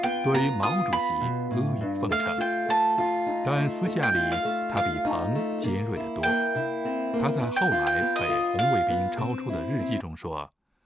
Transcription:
Already playing: steel-string acoustic guitar D3 F4
0.03 steel-string acoustic guitar B3, mandolin G5
0.34 steel-string acoustic guitar G2 B3, mandolin A#5
0.63 steel-string acoustic guitar F4, mandolin D#6
0.93 steel-string acoustic guitar B3, mandolin B5
1.21 steel-string acoustic guitar B2
1.51 steel-string acoustic guitar A2
1.81 steel-string acoustic guitar G2
2.09 steel-string acoustic guitar F2 A3, mandolin F5
2.38 steel-string acoustic guitar F4, mandolin G5
2.68 steel-string acoustic guitar A3, mandolin A5
2.97 steel-string acoustic guitar F2 F4
3.26 steel-string acoustic guitar D#4
3.57 steel-string acoustic guitar A3
3.85 steel-string acoustic guitar F2 A3
4.03 mandolin G5
4.15 steel-string acoustic guitar F4
4.32 mandolin F5
4.45 steel-string acoustic guitar A3
4.73 steel-string acoustic guitar F2 F4
4.77 mandolin F5
5.05 steel-string acoustic guitar D#4
5.35 steel-string acoustic guitar A3
5.63 steel-string acoustic guitar C3 A#3
5.96 steel-string acoustic guitar E4
6.23 steel-string acoustic guitar A#3, mandolin G5
6.55 steel-string acoustic guitar C3 E4
6.85 steel-string acoustic guitar C4
7.13 steel-string acoustic guitar A#3
7.40 steel-string acoustic guitar G2 B3
7.57 mandolin G5
7.72 steel-string acoustic guitar F4
7.87 mandolin G5
8.01 steel-string acoustic guitar B3
8.16 mandolin D#5
8.29 steel-string acoustic guitar G2 F4
8.59 steel-string acoustic guitar F4, mandolin F5
8.89 steel-string acoustic guitar B3
9.17 steel-string acoustic guitar C3 C4
9.50 steel-string acoustic guitar E4
9.79 steel-string acoustic guitar C4

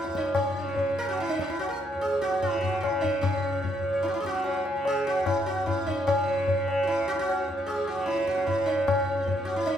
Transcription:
Already playing: tanpura C#2 C#3, sitar E4
0.05 tanpura F#2, sitar C#5, tabla te
0.15 sitar D#4, tabla ke
0.25 sitar C#5, tabla te
0.35 sitar C#4, tabla na, tabla ge
0.47 sitar C#5
0.52 tanpura C#3
0.57 sitar C#5
0.68 sitar C#5
0.76 sitar C#5, tabla tin, tabla ge
0.89 sitar C#5
0.99 tanpura C#3, sitar A#4
1.09 sitar F#4
1.19 sitar E4, tabla te
1.29 sitar D#4, tabla te
1.39 sitar C#4, tabla ke
1.46 tanpura C#2
1.50 sitar E4, tabla te
1.59 sitar F#4, tabla na
1.69 sitar A#4
1.81 sitar C#5, tabla na
1.92 tanpura F#2, sitar C#5
2.01 sitar G#4, tabla te
2.12 sitar C#5, tabla te
2.21 sitar F#4, tabla ke
2.32 sitar C#5, tabla te
2.39 tanpura C#3, sitar E4, tabla na, tabla ge
2.61 sitar F#4, tabla ge
2.73 sitar C#5
2.81 sitar E4, tabla na, tabla ge
2.87 tanpura C#3
2.93 sitar C#5
3.01 sitar D#4, tabla ge
3.21 sitar C#4, tabla na, tabla ge
3.33 tanpura C#2, sitar C#5
3.43 sitar C#5
3.53 sitar C#5
3.62 sitar C#5, tabla tin, tabla ge
3.73 sitar C#5
3.79 tanpura F#2
3.83 sitar C#5
3.93 sitar C#5
4.03 sitar E4, tabla te
4.08 sitar F#4
4.14 sitar E4, tabla te
4.20 tanpura C#3, sitar G#4
4.25 sitar F#4, tabla ke
4.35 tabla te
4.44 sitar C#5, tabla na
4.56 sitar C#5
4.65 sitar C#5, tabla na
4.71 tanpura C#3
4.76 sitar C#5
4.85 sitar G#4, tabla na
4.95 sitar C#5
5.07 sitar F#4
5.16 tanpura C#2, sitar C#5
5.26 sitar E4, tabla na, tabla ge
5.36 sitar C#5
5.46 sitar F#4, tabla te
5.64 tanpura F#2, sitar E4, tabla na, tabla ge
5.76 sitar C#5
5.87 sitar D#4, tabla ge
5.97 sitar C#5
6.07 tanpura C#3, sitar C#4, tabla na, tabla ge
6.17 sitar C#5
6.27 sitar C#5
6.38 sitar C#5
6.48 sitar C#5, tabla tin, tabla ge
6.56 tanpura C#3, sitar C#5
6.68 sitar C#5, tabla na
6.83 sitar F#4
6.87 sitar E4, tabla na
6.98 tanpura C#2, sitar C#5
7.08 sitar F#4, tabla na
7.14 sitar E4
7.19 sitar F#4
7.29 sitar C#5, tabla na
7.39 sitar C#5
7.46 tanpura F#2, sitar C#5, tabla na
7.57 sitar C#5
7.66 sitar G#4, tabla na
7.78 sitar C#5
7.87 sitar F#4
7.92 tanpura C#3
7.98 sitar C#5
8.06 sitar E4, tabla te
8.17 sitar C#5, tabla te
8.27 sitar F#4, tabla ke
8.38 tanpura C#3, sitar C#5, tabla te
8.47 sitar E4, tabla na, tabla ge
8.59 sitar C#5
8.66 sitar D#4, tabla te
8.78 sitar C#5
8.83 tanpura C#2
8.87 sitar C#4, tabla na, tabla ge
8.99 sitar C#5
9.09 sitar C#5
9.17 sitar C#5
9.27 tanpura F#2, sitar B3 C#5, tabla tin, tabla ge
9.37 sitar C#5
9.45 sitar F#4
9.56 sitar E4
9.66 sitar D#4, tabla te
9.73 tanpura C#3

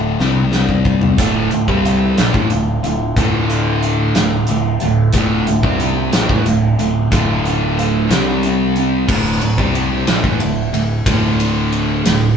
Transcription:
Already playing: picked electric bass D1, distorted electric guitar D2 A2 D3, clean electric guitar A2 D3 A3 F4
0.19 picked electric bass C2, distorted electric guitar C3 G3 C4, clean electric guitar C3 G3 C4, snare
0.36 high tom
0.52 clean electric guitar C3 G3 C4, snare
0.69 kick
0.85 clean electric guitar C3 G3 C4, kick
1.01 floor tom
1.18 picked electric bass D1, distorted electric guitar D2 A2 D3, clean electric guitar A2 D3 A3 F4, kick, closed hi-hat
1.51 picked electric bass D1, distorted electric guitar D2 A2, clean electric guitar A2 D3 A3 F4, closed hi-hat
1.68 picked electric bass C2, distorted electric guitar C3 G3 C4, kick
1.84 clean electric guitar A2 D3 A3 F4, closed hi-hat
2.17 picked electric bass A#1, clean electric guitar A2 D3 A3 F4, distorted electric guitar A#2 F3, snare, closed hi-hat
2.33 picked electric bass A1, distorted electric guitar A2 E3, kick
2.50 picked electric bass D1, distorted electric guitar D2 A2, clean electric guitar A2 D3 A3 F4, closed hi-hat
2.83 picked electric bass D1, distorted electric guitar D2 A2, clean electric guitar A2 D3 A3 F4, closed hi-hat
3.16 picked electric bass D1, distorted electric guitar D2 A2 D3, clean electric guitar A2 D3 A3 F4, kick, closed hi-hat
3.50 clean electric guitar A2 D3 A3 F4, closed hi-hat
3.82 clean electric guitar A2 D3 A3 F4, closed hi-hat
4.15 picked electric bass D1, distorted electric guitar D2 A2, clean electric guitar A2 D3 A3 F4, snare, closed hi-hat
4.47 picked electric bass D1, distorted electric guitar D2 A2, clean electric guitar A2 D3 A3 F4, closed hi-hat
4.80 picked electric bass D1, distorted electric guitar D2 A2, clean electric guitar A2 D3 A3 F4, closed hi-hat
5.13 picked electric bass D1, distorted electric guitar D2 A2 D3, clean electric guitar A2 D3 A3 F4, kick, closed hi-hat
5.47 picked electric bass D1, distorted electric guitar D2 A2, clean electric guitar A2 D3 A3 F4, closed hi-hat
5.63 picked electric bass C2, distorted electric guitar C3 G3 C4, kick
5.80 clean electric guitar A2 D3 A3 F4, closed hi-hat
6.13 picked electric bass A#1, clean electric guitar A2 D3 A3 F4, distorted electric guitar A#2 F3, snare, closed hi-hat
6.29 picked electric bass A1, distorted electric guitar A2 E3, kick
6.46 picked electric bass D1, distorted electric guitar D2 A2, clean electric guitar A2 D3 A3 F4, closed hi-hat
6.79 picked electric bass D1, distorted electric guitar D2 A2, clean electric guitar A2 D3 A3 F4, closed hi-hat
7.11 picked electric bass D1, distorted electric guitar D2 A2 D3, clean electric guitar A2 D3 A3 F4, kick, closed hi-hat
7.45 clean electric guitar A2 D3 A3 F4, closed hi-hat
7.78 clean electric guitar A2 D3 A3 F4, closed hi-hat
8.09 picked electric bass C2, distorted electric guitar C3 G3 C4, clean electric guitar C3 G3 C4, snare, closed hi-hat
8.43 clean electric guitar C3 G3 C4, closed hi-hat
8.76 clean electric guitar C3 G3 C4, closed hi-hat
9.07 picked electric bass D1, distorted electric guitar D2 A2 D3, clean electric guitar D2, kick, crash
9.41 picked electric bass D1, distorted electric guitar D2 A2, clean electric guitar D3, ride
9.58 picked electric bass C2, distorted electric guitar C3 G3 C4, kick
9.75 clean electric guitar A2, ride
10.07 picked electric bass A#1, distorted electric guitar A#2 F3, clean electric guitar D3, snare, ride
10.23 picked electric bass A1, distorted electric guitar A2 E3, kick
10.40 picked electric bass D1, distorted electric guitar D2 A2, clean electric guitar A3, ride
10.73 picked electric bass D1, distorted electric guitar D2 A2, clean electric guitar A2, ride
11.06 picked electric bass D1, distorted electric guitar D2 A2 D3, clean electric guitar D2, kick, ride
11.40 clean electric guitar D3, ride
11.72 clean electric guitar A2, ride
12.05 picked electric bass D1, distorted electric guitar D2 A2, clean electric guitar D3, snare, ride

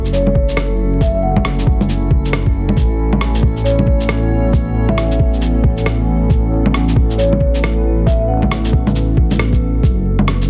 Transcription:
Already playing: detuned saw bass F#1, synth texture A3 A4, analog synth pad C#4 E4 A4
0.05 shaker
0.13 marimba C#5, shaker
0.26 marimba C#5, low bongo
0.35 kick
0.49 shaker
0.57 cross-stick, shaker
1.01 marimba E5, kick, shaker
1.15 marimba E5
1.23 marimba F#5
1.36 kick, low bongo
1.45 cross-stick, shaker
1.59 shaker
1.67 kick
1.81 low bongo, shaker
1.89 shaker
2.11 kick
2.25 shaker
2.33 cross-stick, shaker
2.46 kick
2.69 low bongo
2.76 detuned saw bass A1, analog synth pad B3 A4 C#5, kick, shaker
3.13 low bongo
3.21 cross-stick, shaker
3.35 shaker
3.43 kick
3.57 shaker
3.64 marimba C#5, shaker
3.79 low bongo
3.87 kick
4.00 shaker
4.09 cross-stick, shaker
4.53 kick, shaker
4.89 marimba E5, low bongo
4.97 marimba E5, cross-stick, shaker
5.11 shaker
5.20 kick
5.33 shaker
5.42 shaker
5.64 kick
5.77 shaker
5.86 cross-stick, shaker
6.30 analog synth pad B4, kick, shaker
6.66 low bongo
6.74 cross-stick, shaker
6.88 shaker
6.96 kick
7.10 shaker
7.18 marimba C#5, shaker
7.32 marimba C#5, low bongo
7.40 kick
7.55 shaker
7.64 cross-stick, shaker
8.06 marimba E5, kick, shaker
8.19 marimba E5
8.28 marimba F#5
8.42 kick, low bongo
8.51 cross-stick, shaker
8.65 shaker
8.73 kick
8.87 low bongo, shaker
8.95 shaker
9.17 kick
9.31 low bongo, shaker
9.39 cross-stick, shaker
9.53 kick, shaker
9.83 detuned saw bass F#1, analog synth pad C#4 F#4 A4, kick, shaker
10.19 low bongo
10.28 cross-stick, shaker
10.42 shaker

